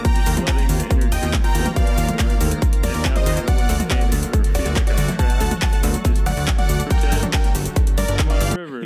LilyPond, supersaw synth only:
\new Staff \with { instrumentName = "Supersaw synth" } { \time 4/4 \key d \phrygian \tempo 4 = 140 <g'' bes''>8. r16 <g'' bes''>16 r4 r16 <ees'' g''>8 r16 <g'' bes''>8 r16 | <d'' f''>8. r16 <d'' f''>16 r4 r16 <bes' d''>8 r16 <c'' ees''>8 r16 | <d'' fis''>8. r16 <d'' fis''>16 r4 r16 <fis' d''>8 r16 <fis' d''>8 r16 | <fis'' a''>8. r16 <fis'' a''>16 r4 r16 <d'' fis''>8 r16 <d'' fis''>8 r16 |
<bes' g''>8. r16 <bes' g''>16 r4 r16 <bes' d''>8 r16 <d'' f''>8 r16 | }